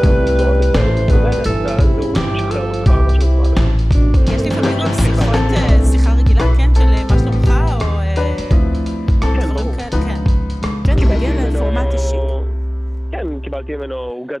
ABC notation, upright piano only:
X:1
M:4/4
L:1/8
Q:"Swing 16ths" 1/4=85
K:C
V:1 name="Upright piano"
z8 | z4 z [GB]2 [CA]- | [CA]2 [EB] [CA] G [B,G]2 [DB]- | [DB]2 [CA]2 _c3 z |
z8 |]
V:2 name="Upright piano"
[C,G,A,E]3 [C,G,A,B,] z4 | z4 z [C,G,A,E] z2 | [E,A,D]4 [G,B,C] z3 | [F,CE]4 [F,_C_E]3 [=C,G,A,=E]- |
[C,G,A,E]8 |]